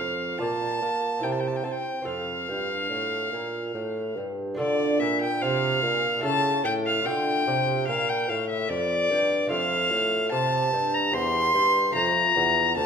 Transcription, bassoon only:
0.00 F2
0.40 A#2
0.82 A#3
1.23 C3
1.65 C4
2.06 F2
2.48 G2
2.91 A2
3.32 A#2
3.74 A2
4.16 G2
4.58 D3
5.00 A#2
5.42 C3
5.82 A#2
6.24 C#3
6.65 A2
7.06 D3
7.47 C3
7.88 A#2
8.29 A2
8.70 F2
9.10 G2
9.50 F2
9.91 A2
10.32 C3
10.72 G2
11.13 E2
11.54 G2
11.95 F2
12.36 E2
12.76 D2

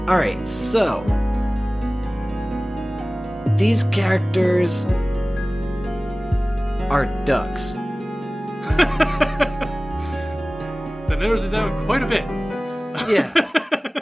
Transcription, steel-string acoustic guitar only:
Already playing: G#2 F#3 B3 D#4
0.13 F#3
0.39 D#4
0.60 B3
0.86 D#4
1.08 G#2
1.34 B3
1.56 D#4
1.81 B3
2.03 F3
2.29 D#4
2.51 B3
2.77 D#4
2.98 G#2
3.24 B3
3.46 D#4
3.72 B3
3.93 F3
4.19 D#4
4.41 B3
4.67 D#4
4.89 F#3
5.14 F4
5.36 G#4
5.62 F4
5.84 A#3
6.10 G#4
6.32 F4
6.57 G#4
6.79 F#3
7.05 F4
7.27 G#4
7.53 F4
7.74 A#3
8.00 G#4
8.22 F4
8.48 G#4
8.70 D#3
8.95 C#4
9.17 F4
9.43 C#4
9.65 F#3
9.91 F4
10.12 C#4
10.38 F4
10.60 D#3
10.86 C#4
11.08 F4
11.34 C#4
11.56 D#3
11.81 B4
12.03 G4
12.29 B4

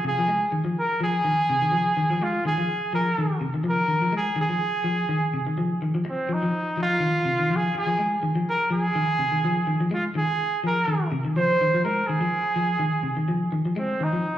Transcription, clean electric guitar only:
0.04 C3
0.18 F3
0.28 G#3
0.52 D#3
0.65 F3
1.00 F3
1.25 D#3
1.50 C3
1.62 D#3
1.72 F3
1.97 D#3
2.11 F3
2.22 G#3
2.45 D#3
2.58 F3
2.93 F3
3.18 D#3
3.41 C3
3.54 D#3
3.64 F3
3.88 D#3
4.02 F3
4.12 G#3
4.36 D#3
4.49 F3
4.84 F3
5.09 D#3
5.34 C3
5.47 D#3
5.58 F3
5.82 D#3
5.95 F3
6.05 muted clean electric guitar stroke
6.29 F3
6.43 F3
6.77 F3
7.00 D#3
7.25 C3
7.39 D#3
7.50 F3
7.75 muted clean electric guitar stroke
7.87 F3
7.99 G#3
8.23 D#3
8.35 F3
8.70 F3
8.95 D#3
9.19 C3
9.32 D#3
9.45 F3
9.67 D#3
9.81 F3
9.91 G#3
10.15 D#3
10.64 F3
10.88 D#3
11.12 C3
11.25 D#3
11.36 F3
11.61 D#3
11.74 F3
11.85 G#3
12.09 D#3
12.21 F3
12.56 F3
12.79 D#3
13.03 C3
13.17 D#3
13.28 F3
13.52 D#3
13.65 F3
13.76 G#3
14.00 D#3
14.13 F3

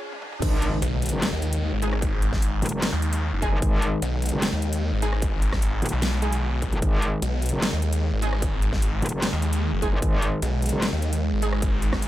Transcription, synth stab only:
1.82 G#3 D#4 G#4
3.42 G#3 D#4 G#4
5.02 G#3 D#4 G#4
6.22 G#3 D#4 G#4
8.22 G#3 D#4 G#4
9.82 G#3 D#4 G#4
11.42 G#3 D#4 G#4

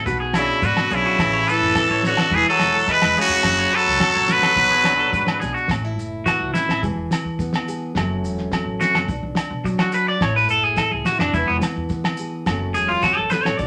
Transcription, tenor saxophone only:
0.37 C#3
0.65 D3
0.92 C#3
1.50 E3
2.07 D3
2.35 E3
2.49 F#3
2.90 G#3
3.18 C#3
3.73 F#3
4.32 F#3

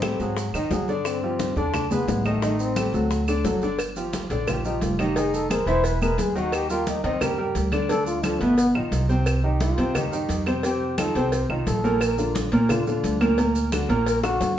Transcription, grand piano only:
0.03 G3 G4 A4
0.21 F#3 F#4 G#4
0.55 D#3 D#4 D#5
0.72 F#3 F#4 G#4
0.89 D3 D4 D5
1.23 F3 F4 G4
1.57 D3 D4 D5
1.91 G#3 G#4 B4
2.25 D#3 D#4 D#5
2.42 D#3 D#4 D#5
2.77 G3 G4 A4
2.94 F#3 F#4 A4
3.28 D3 D4 D5
3.46 F#3 F#4 A4
3.63 D3 D4 D5
3.96 F3 F4 G4
4.31 D3 D4 D5
4.48 F3 F4 G4
4.65 F3 F4 G4
4.99 D#3 D#4 D#5
5.16 D#3 D#4 D#5
5.50 G#3 G#4 C5
5.67 E3 E4 E5
6.02 G#3 G#4 B4
6.35 D#3 D#4 D#5
6.70 G3 G4 A#4
7.04 D#3 D#4 D#5
7.21 G3 G4 A#4
7.38 G3 G4 A#4
7.72 D3 D4 D5
7.90 D3 D4 D5
8.23 F3 F4 A4
8.40 B2 B3 B4
8.75 D#3 D#4 F4
9.09 C3 C4 C5
9.44 D#3 D#4 G4
9.78 C3 C4 C5
9.95 D#3 D#4 G4
10.12 D#3 D#4 G4
10.46 C3 C4 C5
10.64 C3 C4 C5
10.98 D#3 D#4 F4
11.16 C3 C4 C5
11.49 D#3 D#4 F4
11.84 A#2 A#3 A#4
12.18 D3 D4 F4
12.52 A#2 A#3 A#4
12.69 D3 D4 F4
12.87 D3 D4 F4
13.21 A#2 A#3 A#4
13.38 A#2 A#3 A#4
13.72 D3 D4 F#4
13.89 A#2 A#3 A#4
14.24 D3 D4 F#4

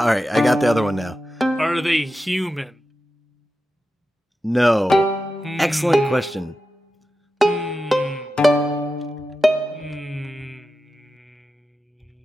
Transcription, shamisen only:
Already playing: D#4
0.37 D4
1.41 C4
4.92 G4
5.93 G#4
7.41 G#4
7.91 C5
8.44 D5
9.44 D#5

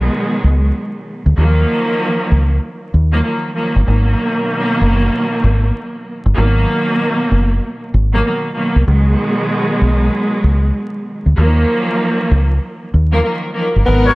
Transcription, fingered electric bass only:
0.44 C#2
1.26 D2
1.38 D#2
2.32 C#2
2.94 D#2
3.76 G1
3.88 G#1
4.81 F#1
5.44 G#1
6.26 G1
6.38 G#1
7.31 F#1
7.94 G#1
8.76 C2
8.88 C#2
9.81 B1
10.44 C#2
11.26 D2
11.38 D#2
12.31 C#2
12.94 D#2
13.76 G1
13.88 G#1

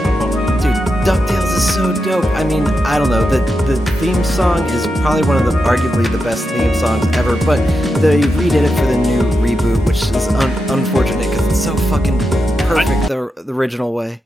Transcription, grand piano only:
0.04 G#3 D#4 F#4 A#4 C#5
1.02 G#3 D#4 F#4 A#4 B4
1.10 C#5
2.22 G#3 D#4 F#4 A#4 C5
2.30 C#5
3.20 G#3 D#4 F#4 A#4 C#5
4.14 G#3 D#4 F#4 A#4 C#5
4.41 D#3 D#4 F4 F#4 C#5
5.39 D#3 D#4 F4 F#4 C5
5.46 C#5
6.59 D#3 D#4 F4 F#4 C#5
7.56 D#3 D#4 F4 F#4 C#5
8.50 D#3 D#4 F4 F#4 A#4
8.77 G#3 D#4 F#4 A#4 C#5
10.14 G#3 D#4 F#4 A#4 D#5
10.95 G#3 D#4 F#4 A#4 C#5
12.32 G#3 D#4 F#4 A#4 C#5
12.60 D#5 F#5
12.75 F#5 A#5
12.87 F5 G#5
13.03 D#5 F#5

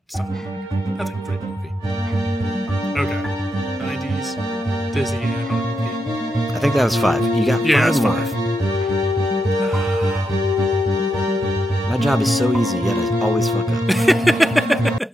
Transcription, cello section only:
0.15 G2
0.30 G2
0.44 G2
0.71 G2
0.86 G2
1.00 G2
1.14 G2
1.28 G2
1.42 G2
1.84 G2
2.12 G2
2.41 G2
2.69 G2
2.96 G2
3.25 G2
3.53 G2
3.81 G2
4.09 G2
4.37 G2
4.66 G2
4.94 G2
5.22 A#2
5.51 A#2
5.79 A#2
6.07 A#2
6.35 A#2
6.63 A#2
6.91 A#2
7.20 A#2
7.48 A#2
7.76 A#2
8.04 A#2
8.32 A#2
8.61 G2
8.89 G2
9.17 G2
9.45 G2
9.73 G2
10.01 G2
10.30 G2
10.58 G2
10.86 G2
11.14 G2
11.42 G2
11.70 G2
11.99 A#2
12.26 A#2
12.55 A#2
12.83 A#2
13.11 A#2
13.40 A#2
13.68 A#2
13.96 A#2
14.23 A#2
14.51 A#2
14.80 A#2

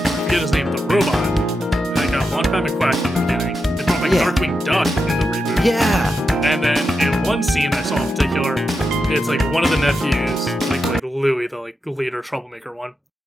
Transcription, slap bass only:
0.04 A#1
0.29 A#1
0.53 F2
0.90 A#2
1.13 G#1
1.37 A#2
1.72 A#1
1.98 F2
2.20 G#1
2.44 A#1
2.81 A#2
2.93 muted slap bass stroke
3.05 F2
3.28 A#1
3.53 muted slap bass stroke
3.64 F2
3.76 muted slap bass stroke
3.87 A#1
4.11 A#1
4.36 F2
4.72 A#2
4.96 G#1
5.21 A#2
5.57 A#1
5.80 F2
6.04 G#1
6.29 A#1
6.64 A#2
6.76 muted slap bass stroke
6.88 F2
7.12 A#1
7.37 muted slap bass stroke
7.48 F2
7.61 muted slap bass stroke
7.72 A#1
7.96 A#1
8.20 F2
8.56 A#2
8.80 G#1
9.04 A#2
9.40 A#1
9.64 F2
9.88 G#1
10.12 A#1
10.47 A#2
10.59 muted slap bass stroke
10.70 F2
10.94 A#1

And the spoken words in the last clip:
I forget his name, the robot. They got Launchpad McQuack from the beginning. They brought back Yeah. Darkwing Duck in the reboot. Yeah, And then in one scene I saw in particular, it's like one of the nephews, I think like Louie, the like leader troublemaker one,